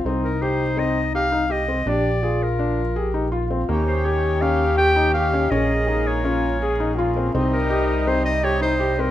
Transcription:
<<
  \new Staff \with { instrumentName = "Clarinet" } { \time 5/4 \key bes \dorian \tempo 4 = 164 r8 bes'8 c''4 ees''4 f''4 ees''4 | d''4. bes'2. r8 | r8 c''8 des''4 f''4 g''4 f''4 | ees''4. des''2. r8 |
r8 bes'4. c''8 ees''8 des''8 c''4 bes'8 | }
  \new Staff \with { instrumentName = "French horn" } { \time 5/4 \key bes \dorian ees'1~ ees'16 r8. | g'4 f'2 g'4 f'4 | g'1~ g'4 | aes'4 ees'4 f'4 aes'4 f'4 |
ees'1~ ees'16 r8. | }
  \new Staff \with { instrumentName = "Felt piano" } { \time 5/4 \key bes \dorian c'4 g'4 c'4 g'8 ees'8 g'8 c'8 | d'4 aes'4 d'4 aes'8 ees'8 f'8 c'8 | bes4 g'4 des'4 g'8 ees'8 g'8 des'8 | des'4 aes'4 des'4 aes'8 ees'8 f'8 c'8 |
c'4 g'4 c'4 g'8 ees'8 g'8 c'8 | }
  \new Staff \with { instrumentName = "Harmonium" } { \clef bass \time 5/4 \key bes \dorian r1 r4 | r1 r4 | <ees des' g'>1~ <ees des' g'>4 | <des aes bes>1~ <des aes bes>4 |
<c g ees'>1~ <c g ees'>4 | }
  \new Staff \with { instrumentName = "Analog synth bass" } { \clef bass \time 5/4 \key bes \dorian c,1~ c,4 | bes,,1~ bes,,4 | ees,1~ ees,4 | bes,,1~ bes,,4 |
c,1~ c,4 | }
>>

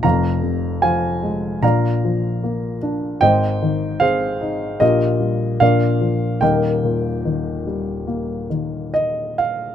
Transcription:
<<
  \new Staff \with { instrumentName = "Grand piano" } { \time 4/4 \key ees \major \tempo 4 = 75 << { bes''4 aes''4 bes''4. r8 | g''4 f''4 ees''4 f''4 | g''2. ees''8 f''8 | } \\ { f''4 <c'' f''>4 <d'' f''>2 | <c'' ees''>4 <aes' c''>4 <g' bes'>4 <bes' d''>4 | <bes' ees''>2. r4 | } >> }
  \new Staff \with { instrumentName = "Grand piano" } { \clef bass \time 4/4 \key ees \major <f,, f,>8 c8 f8 aes8 <bes,, bes,>8 f8 bes8 d'8 | <aes,, aes,>8 ees8 c'8 ees'8 <bes,, bes,>8 g8 <bes,, bes,>8 f8 | <ees,, ees,>8 bes,8 ees8 g8 bes8 ees4. | }
>>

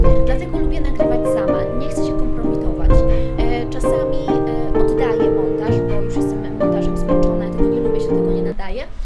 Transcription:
\new Staff \with { instrumentName = "Felt piano" } { \time 6/8 \key c \dorian \tempo 4. = 42 << { c''4 ees''16 c''16 d''4. | c''4 c''8 g'8 a'16 bes'16 a'8 | bes'4 d''8 c''8 bes'16 a'16 bes'8 | } \\ { c,8 <ees' g'>8 <ees ees' g'>8 <ees ees' g'>8 <ees' g'>8 <ees ees' g'>8 | c,8 <ees' g'>8 <ees ees' g'>8 <ees ees'>8 <ees' g'>8 <ees ees' g'>8 | bes,,8 <d' g'>8 <f d' g'>8 <f d' g'>8 <d' g'>8 <f d' g'>8 | } >> }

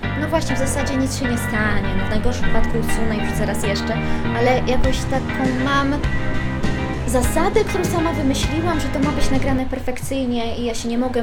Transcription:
<<
  \new Staff \with { instrumentName = "Clean electric guitar" } { \time 4/4 \key g \phrygian \tempo 4 = 100 <g bes d' g'>16 r8 <g bes d' g'>16 r16 <g bes d' g'>16 r8 <g bes d' g'>16 <g bes d' g'>16 <g bes d' g'>16 r16 <g bes d' g'>16 <g bes d' g'>16 r8 | <g bes ees' g'>16 r8 <g bes ees' g'>16 r16 <g bes ees' g'>16 r8 <g bes ees' g'>16 <g bes ees' g'>16 <g bes ees' g'>16 r16 <g bes ees' g'>16 <g bes ees' g'>16 r8 | <g c' ees' g'>16 r8 <g c' ees' g'>16 r16 <g c' ees' g'>16 r8 <g c' ees' g'>16 <g c' ees' g'>16 <g c' ees' g'>16 r16 <g c' ees' g'>16 <g c' ees' g'>16 r8 | <aes c' ees' aes'>16 r8 <aes c' ees' aes'>16 r16 <aes c' ees' aes'>16 r8 <aes c' ees' aes'>16 <aes c' ees' aes'>16 <aes c' ees' aes'>16 r16 <aes c' ees' aes'>16 <aes c' ees' aes'>16 r8 | }
  \new Staff \with { instrumentName = "Fingered electric bass" } { \clef bass \time 4/4 \key g \phrygian g,,8 bes,,8 f,,8 g,,8 g,,8 g,,8 g,,8 f,8 | ees,8 ees,8 ees,8 ees,8 ees,8 ees,8 bes,8 ees,8 | c,8 ees,8 bes,,8 c,8 c,8 c,8 c,8 c,8 | aes,,8 aes,,8 aes,,8 aes,,8 aes,,8 aes,,8 ees,8 aes,,8 | }
  \new DrumStaff \with { instrumentName = "Drums" } \drummode { \time 4/4 r4 r4 r4 r4 | r4 r4 r4 r4 | <hho bd>8 hho8 <hho sn>8 hho8 <hho bd>8 hho8 <hho sn>8 hho8 | <hho bd>8 hho8 <hho sn>8 hho8 <hho bd>8 hho8 <hho sn>8 sn16 tomfh16 | }
>>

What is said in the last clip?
no właśnie w zasadzie nic się nie stanie, no w najgorszym wypadku usunę i wrzucę raz jeszcze, ale jakoś taką mam zasadę, którą sama wymyśliłam, że to ma być nagrane perfekcyjnie i ja się nie mogę